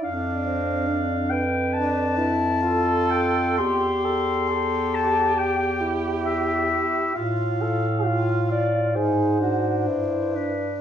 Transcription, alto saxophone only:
X:1
M:4/4
L:1/8
Q:1/4=67
K:C
V:1 name="Alto saxophone"
D C D B2 z A2 | G A G6 | F A F2 _A _G E D |]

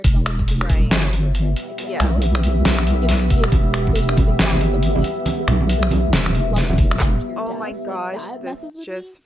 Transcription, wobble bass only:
X:1
M:4/4
L:1/8
Q:"Swing 16ths" 1/4=138
K:Em
V:1 name="Wobble bass" clef=bass
E,,,4 G,,,3 z | z B,,,3 B,,,3 E,,, | E,,,4 G,,,3 z | z B,,,3 E,,,4 |
E,,, z6 z |]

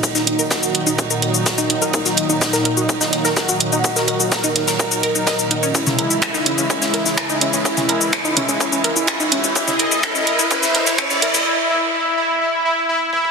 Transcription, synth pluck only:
X:1
M:4/4
L:1/16
Q:1/4=126
K:Dbdor
V:1 name="Synth pluck"
z E E B B G z E E B B G z E E B | B G z E E B B G z E E B B G z E | E B B G z E E B B G B E e z E D | D D B F z E D D D D B F z E D D |
D D B F z E D D D D B F z E D D | D D B F D D B F D D B F D D B F | z16 |]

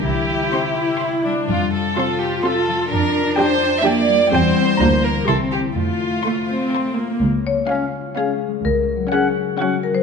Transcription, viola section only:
X:1
M:3/4
L:1/8
Q:1/4=126
K:F
V:1 name="Viola section"
z2 C E2 D | z2 [CF]2 [CF]2 | z2 [DG]2 [DG]2 | [CG]2 [DF]2 [EG]2 |
z2 A, C2 B, | [K:Db] z2 D2 D2 | z2 D2 D2 |]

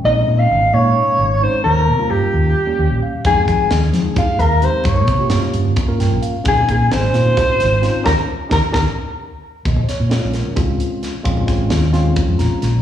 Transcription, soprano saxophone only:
X:1
M:7/8
L:1/16
Q:1/4=131
K:Bbdor
V:1 name="Soprano saxophone"
e3 f3 d6 c2 | B4 G8 z2 | A2 A4 z2 f2 B2 c2 | d4 z8 z2 |
A2 A2 c8- c2 | B2 z2 B2 B2 z6 | [K:Bbm] z12 z2 | z12 z2 |]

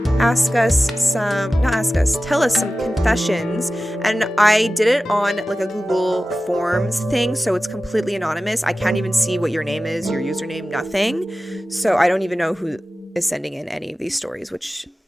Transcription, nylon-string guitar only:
X:1
M:4/4
L:1/16
Q:"Swing 16ths" 1/4=72
K:Gdor
V:1 name="Nylon-string guitar"
C,2 E2 A2 D E A2 E2 B,2 F,2 | F,2 A2 d2 A2 c d G A E2 A2 | z16 | z16 |]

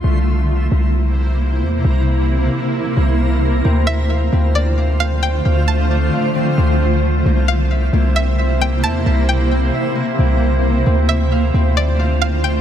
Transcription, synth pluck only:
X:1
M:4/4
L:1/8
Q:1/4=133
K:Dm
V:1 name="Synth pluck"
z8 | z8 | z e z2 d2 f g | z a3 z4 |
z f z2 e2 g a | z g6- g | z e z2 d2 f g |]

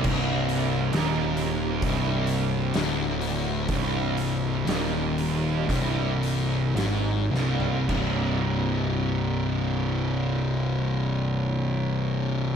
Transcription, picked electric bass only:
X:1
M:4/4
L:1/8
Q:1/4=58
K:Cm
V:1 name="Picked electric bass" clef=bass
C,,,2 E,,,2 C,,,2 D,,,2 | C,,,2 E,,,2 C,,,2 A,,, C,,, | C,,,8 |]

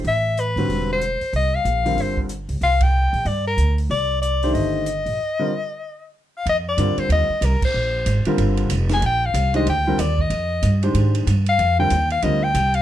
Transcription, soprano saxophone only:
X:1
M:4/4
L:1/8
Q:"Swing" 1/4=187
K:Clyd
V:1 name="Soprano saxophone"
e2 B3 c3 | _e =f3 c z3 | =f g3 d _B2 z | d2 d2 _e4- |
_e6 z =f | [K:Fdor] e d2 c e2 B c- | c3 z4 a | g f2 e g2 d e- |
e3 z4 f- | f g2 f e g2 f |]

